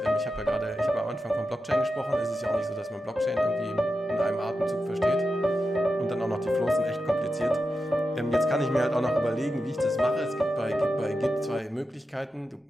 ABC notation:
X:1
M:4/4
L:1/16
Q:1/4=145
K:Gm
V:1 name="Upright piano"
e4 d3 e d4 d2 z2 | e4 d3 e d6 c2 | e4 d3 e d4 d2 z2 | e4 d3 e d6 c2 |
e4 d3 e d4 d2 z2 | e4 d3 e d6 c2 | e4 d3 e d4 d2 z2 |]
V:2 name="Brass ensemble"
z16 | z16 | [F,B,G]16- | [F,B,G]16 |
[E,CB]16- | [E,CB]16 | [D,B,G]16 |]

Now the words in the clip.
Ähm, ich habe ja gerade, ich habe am Anfang von Blockchain gesprochen. Es ist ja auch nicht so, dass man Blockchain irgendwie in einem Atemzug versteht. Und dann auch noch die Flows sind echt kompliziert. Ähm, jetzt kann ich mir halt auch noch überlegen, wie ich das mache. Es gibt bei, bei Git zwei Möglichkeiten.